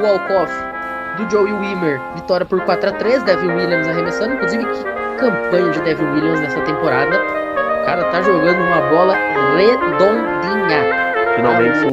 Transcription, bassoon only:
0.00 0.26 G2 medium
0.25 0.73 C3 medium
0.72 2.34 F2 medium
2.57 2.70 F2 medium
2.68 2.93 G#2 medium
2.92 3.02 D#2 medium
3.03 3.13 F2 medium
3.25 3.36 G#2 medium
3.48 3.70 A#2 medium
3.71 3.95 C3 medium
3.93 4.07 G#2 medium
4.05 4.28 A#2 medium
4.27 4.41 C3 medium
4.39 4.63 A#2 medium
4.62 4.86 G#2 medium
4.85 4.97 G2 medium
4.96 5.18 G#2 medium
5.19 5.52 A#2 medium
5.52 5.75 G2 medium
5.75 5.86 F2 medium
5.98 6.20 F2 medium
6.21 7.13 G#2 medium
7.11 8.02 G2 medium
8.01 9.37 G#2 medium
9.36 9.80 G2 medium
9.81 10.69 F2 medium
10.70 11.14 F2 medium
11.15 11.59 A2 medium
11.60 11.89 A#2 medium

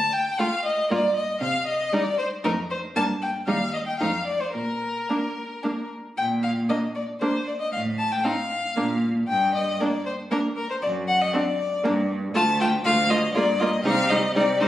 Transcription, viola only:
0.39 0.47 A3 soft
0.91 0.99 A#3 soft
1.93 2.01 G3 soft
2.45 2.53 A3 soft
2.96 3.04 A#3 soft
3.48 3.56 G3 soft
4.00 4.08 A3 soft
5.09 5.17 A#3 soft
5.64 5.72 A#3 soft
6.70 6.78 A#3 soft
7.21 7.29 A#3 soft
8.24 8.32 C4 soft
8.76 8.84 A#3 soft
9.80 9.88 A#3 soft
10.31 10.39 A#3 soft
11.33 11.41 C4 medium
11.84 11.92 A#3 medium
12.35 12.43 A3 medium
12.60 12.68 A3 medium
12.85 12.93 A3 medium
13.10 13.18 A3 medium
13.36 13.44 A#3 medium
13.61 13.69 A#3 medium
13.85 13.93 G3 medium
14.11 14.19 G3 medium
14.36 14.44 G3 medium
14.61 14.67 G3 medium

